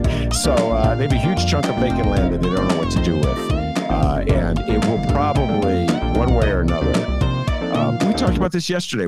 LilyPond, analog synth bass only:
\new Staff \with { instrumentName = "Analog synth bass" } { \clef bass \time 4/4 \key c \dorian \tempo 4 = 113 bes,,8. c,16 r16 bes,,16 bes,8 r8 f,8 r16 bes,,16 f,,16 e,,16 | f,,8. g,,16 r16 f,,16 f,8 r8 ees,8 r16 a,,16 f,,16 fis,,16 | g,,8. bes,,16 r16 g,,16 g,8 r8 f,8 r16 bes,,16 c,16 b,,16 | c,8. d,16 r16 c,16 c8 r8 bes,8 r16 ees,16 bes,,16 a,,16 | }